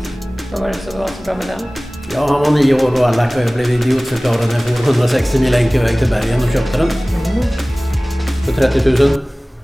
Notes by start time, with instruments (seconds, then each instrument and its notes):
Already playing: sub bass F#1, hollow-body jazz guitar F#3 E4 G#4 A4, analog synth pad A3 G#5 E6, riser
0.05 kick, snare, closed hi-hat
0.22 sub bass B1, closed hi-hat
0.39 kick, snare, closed hi-hat
0.56 sub bass E1, closed hi-hat
0.73 kick, snare, closed hi-hat
0.90 closed hi-hat
1.08 kick, snare, closed hi-hat
1.25 closed hi-hat
1.42 kick, snare, closed hi-hat
1.59 sub bass B1, closed hi-hat
1.76 kick, snare, closed hi-hat
1.93 sub bass C#2, closed hi-hat
2.10 kick, snare, closed hi-hat
2.28 closed hi-hat
2.45 analog synth pad F#5, kick, snare, closed hi-hat
2.62 snare, closed hi-hat
2.79 kick, snare, closed hi-hat
2.96 sub bass B1, snare, closed hi-hat
3.13 sub bass B1, kick, snare, closed hi-hat
3.31 snare, closed hi-hat
3.48 kick, snare, closed hi-hat
3.65 sub bass F#1, snare, closed hi-hat
3.82 kick, snare, closed hi-hat
3.91 snare
3.99 snare, closed hi-hat
4.08 snare
4.16 kick, snare, closed hi-hat
4.25 snare
4.33 sub bass B1, snare, closed hi-hat
4.42 snare
4.50 kick, snare, closed hi-hat, swell
4.59 snare
4.67 snare, closed hi-hat
4.76 snare
4.85 snare
4.93 snare
5.02 analog synth pad G#5 E6
5.10 snare
5.16 sub bass F#1, hollow-body jazz guitar F#3 E4, analog synth pad A3 G#5 E6, kick, closed hi-hat, crash, impact
5.20 hollow-body jazz guitar G#4 A4, closed hi-hat
5.28 snare
5.36 closed hi-hat
5.44 snare
5.53 snare, closed hi-hat
5.67 sub bass B1, hollow-body jazz guitar F#3 E4, kick, closed hi-hat, open hi-hat
5.71 hollow-body jazz guitar G#4 A4
5.88 digital synth lead B4, closed hi-hat
5.97 snare
6.05 sub bass E1, kick, snare, closed hi-hat
6.22 digital synth lead E5, snare, closed hi-hat
6.29 hollow-body jazz guitar F#3 E4 G#4 A4, closed hi-hat
6.39 digital synth lead C#5, closed hi-hat, open hi-hat
6.48 cross-stick
6.53 hollow-body jazz guitar F#3 E4, closed hi-hat
6.57 hollow-body jazz guitar G#4 A4, closed hi-hat
6.65 snare
6.73 cross-stick, closed hi-hat
6.82 digital synth lead F#5
6.91 snare, closed hi-hat
7.04 sub bass B1, hollow-body jazz guitar F#3 E4, kick, closed hi-hat, open hi-hat
7.09 hollow-body jazz guitar G#4 A4
7.16 cross-stick
7.25 digital synth lead E5, closed hi-hat
7.42 sub bass C#2, digital synth lead C#5, kick, snare, closed hi-hat
7.51 digital synth lead C#5, snare
7.59 snare, closed hi-hat
7.66 hollow-body jazz guitar F#3 E4 G#4 A4, kick
7.76 closed hi-hat, open hi-hat
7.85 closed hi-hat
7.90 hollow-body jazz guitar F#3 E4, kick, closed hi-hat
7.94 hollow-body jazz guitar G#4 A4, closed hi-hat
8.03 snare
8.10 closed hi-hat
8.19 snare
8.28 snare, closed hi-hat
8.41 hollow-body jazz guitar F#3 E4, kick, open hi-hat
8.45 sub bass B1, hollow-body jazz guitar G#4 A4, closed hi-hat
8.62 sub bass B1, closed hi-hat
8.70 snare
8.79 kick, snare, closed hi-hat
8.96 snare, closed hi-hat
9.03 hollow-body jazz guitar F#3 E4 G#4 A4, snare, closed hi-hat